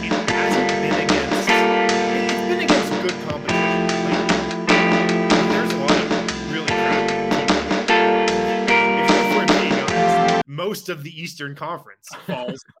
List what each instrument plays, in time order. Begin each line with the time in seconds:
Already playing: clean electric guitar F3 A3 E4 G4
0.11 snare
0.27 sub bass G1, clean electric guitar G3 A#3 F4 A4, kick, ride
0.51 snare
0.69 ride
0.91 snare
1.09 sub bass D2, snare, ride
1.32 snare
1.47 clean electric guitar G3 A#3 F4 A4, ride
1.89 sub bass D1, ride
2.29 ride
2.68 snare, open hi-hat
2.91 snare
3.09 ride
3.30 kick
3.48 sub bass F1, clean electric guitar F3 A3 E4 G4, kick, ride
3.89 ride
4.12 snare
4.29 sub bass C2, snare, ride
4.51 ride
4.67 clean electric guitar F3 A3 E4 G4, snare, ride
4.92 snare
5.09 ride
5.30 snare, ride
5.50 sub bass F1, snare
5.70 ride
5.88 snare, ride
6.11 snare
6.28 sub bass C2, ride
6.68 sub bass G1, clean electric guitar G3 A#3 F4 A4, kick, ride
6.91 snare
7.08 ride
7.31 snare
7.48 sub bass D2, snare, ride
7.71 snare
7.88 clean electric guitar G3 A#3 F4 A4, ride
8.28 sub bass A#1, ride
8.67 sub bass F1, clean electric guitar G3 A#3 F4 A#4, ride
8.90 sub bass D1
9.08 snare, open hi-hat
9.31 snare
9.48 snare, ride
9.71 snare
9.87 sub bass F1, clean electric guitar E3 F3 A3 G4, string section G3 C4 G4 A4, flute F5, kick, ride
10.28 ride